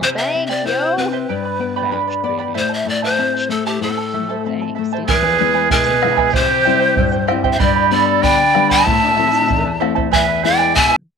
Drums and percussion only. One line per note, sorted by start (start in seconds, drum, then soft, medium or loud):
5.08 bombo low medium
5.70 bombo low medium
6.03 bombo rim medium
6.17 bombo low medium
6.33 bombo low medium
6.97 bombo low medium
7.28 bombo rim medium
7.44 bombo low medium
7.60 bombo low medium
8.23 bombo low medium
8.55 bombo rim medium
8.71 bombo low medium
8.87 bombo low medium
9.50 bombo low medium
9.82 bombo rim soft
9.97 bombo low medium
10.13 bombo low medium
10.76 bombo low medium